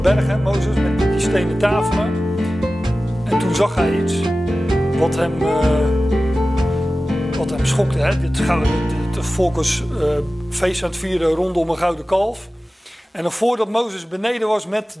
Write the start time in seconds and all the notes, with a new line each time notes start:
Already playing: A4
0.06 C2 C3 D#3 A3 C4, kick, closed hi-hat
0.30 closed hi-hat
0.53 F4, cross-stick, closed hi-hat
0.76 F3 A3 D4, kick, closed hi-hat
0.99 A#1 A#2 G4, kick, cross-stick, closed hi-hat
1.22 F3 A3 D4, closed hi-hat
1.46 closed hi-hat
1.68 A4, kick, closed hi-hat
1.91 F2 F3 A3 D4, kick, cross-stick, closed hi-hat
2.15 closed hi-hat
2.38 F3 A3 D4, closed hi-hat
2.61 C5, kick, closed hi-hat
2.84 A#1 A#2, kick, cross-stick, closed hi-hat
3.07 closed hi-hat
3.31 F3 A3 D4 A#4, closed hi-hat
3.54 kick, cross-stick, closed hi-hat
3.77 F2 F3 A3 D4 G4, kick, closed hi-hat
4.00 closed hi-hat
4.23 F4, cross-stick, closed hi-hat
4.46 D#3 A3 C4, kick, closed hi-hat
4.69 F1 F2 G4, kick, cross-stick, closed hi-hat
4.92 D#3 A3 C4, closed hi-hat
5.16 closed hi-hat
5.39 A4, kick, closed hi-hat
5.62 C2 C3 D#3 A3 C4, kick, cross-stick, closed hi-hat
5.86 closed hi-hat
6.09 D#3 A3 C4 G4, closed hi-hat
6.33 A4, kick, closed hi-hat
6.57 F1 F2, kick, cross-stick, closed hi-hat
6.82 closed hi-hat
7.07 D#3 A3 C4, closed hi-hat
7.33 kick, cross-stick, closed hi-hat
7.58 C2 C3 D#3 A3 C4, kick, closed hi-hat
7.84 closed hi-hat
8.10 cross-stick, closed hi-hat
8.37 F3 A3 D4, kick, closed hi-hat
8.62 A#1 A#2 F3 A#4, kick, crash
8.68 D4